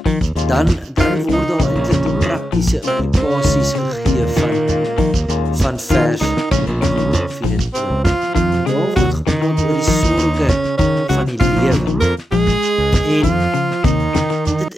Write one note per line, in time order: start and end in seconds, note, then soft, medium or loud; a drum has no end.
0.06 0.18 D#3 loud
0.06 0.24 F3 medium
0.06 kick medium
0.06 open hi-hat medium
0.06 shekere soft
0.21 0.33 D#2 medium
0.21 kick medium
0.21 closed hi-hat soft
0.21 shekere medium
0.35 0.71 D#2 medium
0.35 0.60 G#3 loud
0.35 0.61 C#4 medium
0.35 0.61 F4 loud
0.35 closed hi-hat medium
0.35 shekere medium
0.52 snare soft
0.52 closed hi-hat soft
0.67 kick medium
0.67 snare medium
0.67 closed hi-hat medium
0.67 shekere medium
0.82 muted fingered electric bass stroke soft
0.82 closed hi-hat soft
0.82 shekere soft
0.97 1.16 D#3 medium
0.97 1.21 D#3 loud
0.97 1.13 F3 medium
0.97 1.22 G#3 medium
0.97 1.22 C#4 medium
0.97 1.23 F4 medium
0.97 1.14 F4 loud
0.97 kick medium
0.97 closed hi-hat medium
0.97 shekere medium
1.13 snare soft
1.13 closed hi-hat soft
1.29 1.41 C#2 loud
1.29 1.47 C#3 medium
1.29 1.58 D#3 medium
1.29 snare soft
1.29 closed hi-hat medium
1.29 shekere soft
1.33 1.64 D#4 loud
1.60 1.72 A#1 medium
1.60 1.78 C#3 loud
1.60 1.88 C#3 medium
1.60 1.84 G#3 medium
1.60 1.84 C#4 medium
1.60 1.92 C#4 loud
1.60 1.84 F4 medium
1.60 kick medium
1.60 closed hi-hat medium
1.60 shekere medium
1.75 2.22 A#1 loud
1.75 closed hi-hat soft
1.90 2.48 C#3 medium
1.90 2.00 C#3 medium
1.90 2.50 C#4 medium
1.90 snare medium
1.90 closed hi-hat medium
1.90 shekere medium
2.06 2.24 D#3 medium
2.06 shekere soft
2.20 2.34 F2 loud
2.20 2.45 G#3 medium
2.20 2.45 C#4 medium
2.20 2.45 G#4 medium
2.20 closed hi-hat medium
2.20 shekere loud
2.37 closed hi-hat soft
2.52 2.76 A#1 loud
2.52 2.71 F3 medium
2.52 open hi-hat medium
2.52 shekere soft
2.67 kick medium
2.67 closed hi-hat soft
2.67 shekere medium
2.82 2.99 C3 medium
2.82 3.07 G#3 medium
2.82 3.07 C#4 medium
2.82 3.08 F4 medium
2.82 closed hi-hat medium
2.82 shekere medium
2.87 3.00 C4 loud
2.99 3.22 C#2 medium
3.14 3.72 C#3 loud
3.14 3.80 C#4 loud
3.14 kick medium
3.14 snare medium
3.14 closed hi-hat medium
3.14 shekere medium
3.31 shekere soft
3.44 3.68 C#2 medium
3.44 3.63 D#3 medium
3.44 3.68 G#3 medium
3.44 3.68 C#4 medium
3.44 3.69 F4 medium
3.44 kick medium
3.44 closed hi-hat medium
3.44 shekere medium
3.60 closed hi-hat soft
3.75 3.92 C3 medium
3.75 3.93 C#3 medium
3.75 3.94 C4 loud
3.75 closed hi-hat medium
3.75 shekere soft
3.92 5.91 A#2 medium
3.92 5.90 A#3 medium
4.05 4.29 D#2 loud
4.05 4.24 C3 medium
4.05 4.29 G#3 medium
4.05 4.30 C#4 medium
4.05 4.30 F4 loud
4.05 kick loud
4.05 closed hi-hat medium
4.05 shekere medium
4.21 closed hi-hat soft
4.36 4.46 C#3 medium
4.36 4.83 D#3 loud
4.36 snare medium
4.36 closed hi-hat medium
4.36 shekere medium
4.52 4.70 D#3 medium
4.52 snare soft
4.52 closed hi-hat soft
4.52 shekere soft
4.68 4.91 G#3 medium
4.68 4.92 C#4 medium
4.68 4.92 F4 loud
4.68 closed hi-hat medium
4.68 shekere loud
4.84 snare soft
4.98 5.10 D#3 medium
4.98 5.16 F3 medium
4.98 kick medium
4.98 open hi-hat medium
4.98 shekere soft
5.14 5.26 D#2 medium
5.14 kick medium
5.14 closed hi-hat soft
5.14 shekere medium
5.28 5.63 D#2 medium
5.28 5.53 G#3 loud
5.28 5.53 C#4 medium
5.28 5.54 F4 loud
5.28 closed hi-hat medium
5.28 shekere medium
5.45 closed hi-hat soft
5.60 kick medium
5.60 snare medium
5.60 closed hi-hat medium
5.60 shekere medium
5.75 muted fingered electric bass stroke soft
5.75 closed hi-hat soft
5.75 shekere soft
5.90 6.14 D#3 medium
5.90 6.09 D#3 medium
5.90 6.04 F3 medium
5.90 6.14 G#3 medium
5.90 6.14 C#4 medium
5.90 6.05 F4 loud
5.90 6.14 F4 medium
5.90 kick medium
5.90 closed hi-hat medium
5.90 shekere medium
6.05 closed hi-hat soft
6.20 6.33 C#2 loud
6.20 6.39 C#3 medium
6.20 6.50 D#3 medium
6.20 6.49 D#4 medium
6.20 snare medium
6.20 shekere soft
6.37 snare medium
6.51 6.63 A#1 loud
6.51 6.65 C#3 medium
6.51 6.70 C#3 medium
6.51 6.65 C#4 medium
6.51 kick loud
6.51 crash loud
6.51 shekere medium
6.67 7.13 A#1 loud
6.67 closed hi-hat soft
6.81 7.39 C#3 medium
6.81 6.92 C#3 medium
6.81 7.39 C#4 medium
6.81 snare medium
6.81 closed hi-hat medium
6.81 shekere medium
6.97 7.16 D#3 medium
6.97 snare soft
6.97 closed hi-hat soft
6.97 shekere soft
7.13 7.25 F2 loud
7.13 closed hi-hat medium
7.13 shekere loud
7.28 snare soft
7.28 closed hi-hat soft
7.44 7.67 A#1 loud
7.44 7.62 F3 medium
7.44 open hi-hat medium
7.44 shekere soft
7.59 kick medium
7.59 shekere medium
7.73 8.02 C3 medium
7.73 8.02 C4 medium
7.73 closed hi-hat medium
7.73 shekere medium
7.90 8.13 C#2 medium
8.03 8.32 F3 medium
8.03 8.33 F4 loud
8.03 kick medium
8.03 closed hi-hat medium
8.03 shekere medium
8.07 snare medium
8.21 snare soft
8.21 closed hi-hat soft
8.21 shekere soft
8.34 8.59 F2 medium
8.34 8.53 D#3 medium
8.34 8.63 F3 medium
8.34 8.68 F4 loud
8.34 kick medium
8.34 closed hi-hat medium
8.34 shekere medium
8.52 snare soft
8.52 closed hi-hat soft
8.65 8.84 C#3 medium
8.65 8.96 G#3 medium
8.65 8.95 G#4 medium
8.65 snare soft
8.65 closed hi-hat medium
8.65 shekere soft
8.96 9.20 D#2 medium
8.96 9.15 C3 medium
8.96 9.10 F#3 medium
8.96 9.10 F#4 loud
8.96 kick loud
8.96 closed hi-hat medium
8.96 shekere medium
9.13 closed hi-hat soft
9.27 9.36 C#3 medium
9.27 10.45 D#3 medium
9.27 9.73 D#3 loud
9.27 10.46 D#4 loud
9.27 snare medium
9.27 closed hi-hat medium
9.27 shekere medium
9.42 9.60 D#3 medium
9.42 closed hi-hat soft
9.42 shekere soft
9.57 closed hi-hat medium
9.57 shekere loud
9.72 closed hi-hat soft
9.87 9.99 D#3 loud
9.87 10.06 F3 medium
9.87 kick medium
9.87 open hi-hat medium
9.87 shekere soft
10.03 10.15 D#2 medium
10.03 kick medium
10.03 shekere medium
10.18 10.52 D#2 loud
10.18 closed hi-hat medium
10.18 shekere medium
10.34 snare soft
10.34 closed hi-hat soft
10.48 10.77 C#3 medium
10.48 10.77 C#4 loud
10.48 kick medium
10.48 snare medium
10.48 closed hi-hat medium
10.48 shekere medium
10.64 muted fingered electric bass stroke soft
10.64 snare soft
10.64 closed hi-hat soft
10.64 shekere soft
10.78 11.07 C#3 medium
10.78 11.02 D#3 medium
10.78 10.98 D#3 loud
10.78 11.07 C#4 loud
10.78 kick medium
10.78 closed hi-hat medium
10.78 shekere medium
10.96 snare soft
11.09 11.21 C#2 loud
11.09 11.28 C#3 medium
11.09 11.24 F#3 medium
11.09 11.23 F#4 loud
11.09 closed hi-hat medium
11.09 shekere soft
11.26 snare soft
11.26 closed hi-hat soft
11.40 11.52 A#1 loud
11.40 11.59 C3 loud
11.40 11.72 F3 loud
11.40 11.72 F4 loud
11.40 kick medium
11.40 closed hi-hat medium
11.40 shekere medium
11.56 12.02 A#1 loud
11.56 closed hi-hat soft
11.72 11.80 C#3 medium
11.72 snare medium
11.72 closed hi-hat medium
11.72 shekere medium
11.87 12.05 D#3 medium
11.87 closed hi-hat soft
11.87 shekere soft
12.00 12.13 F2 loud
12.00 12.15 A#3 medium
12.00 12.14 A#4 loud
12.00 closed hi-hat medium
12.00 shekere loud
12.17 snare soft
12.17 closed hi-hat soft
12.31 12.55 A#1 loud
12.31 12.50 F3 medium
12.31 13.19 G#3 loud
12.31 13.19 G#4 loud
12.31 open hi-hat medium
12.31 shekere soft
12.47 kick medium
12.47 snare soft
12.47 shekere medium
12.62 closed hi-hat medium
12.62 shekere medium
12.78 13.01 C#2 medium
12.93 kick medium
12.93 snare medium
12.93 closed hi-hat medium
12.93 shekere medium
13.09 snare soft
13.09 closed hi-hat soft
13.09 shekere soft
13.23 13.46 F2 medium
13.23 13.41 D#3 medium
13.23 13.80 F3 loud
13.23 13.86 F4 loud
13.23 kick medium
13.23 closed hi-hat medium
13.23 shekere medium
13.40 snare soft
13.40 closed hi-hat soft
13.54 13.72 C#3 medium
13.54 closed hi-hat medium
13.54 shekere soft
13.71 snare soft
13.84 14.07 D#2 loud
13.84 14.02 C3 loud
13.84 14.45 D#3 loud
13.84 14.45 D#4 loud
13.84 kick loud
13.84 closed hi-hat medium
13.84 shekere medium
14.00 closed hi-hat soft
14.14 14.23 C#3 medium
14.14 14.60 D#3 medium
14.14 snare medium
14.14 closed hi-hat medium
14.14 shekere medium
14.30 14.48 D#3 medium
14.30 snare soft
14.30 closed hi-hat soft
14.30 shekere soft
14.45 14.68 D#3 medium
14.45 14.68 D#4 loud
14.45 closed hi-hat medium
14.45 shekere medium
14.61 closed hi-hat soft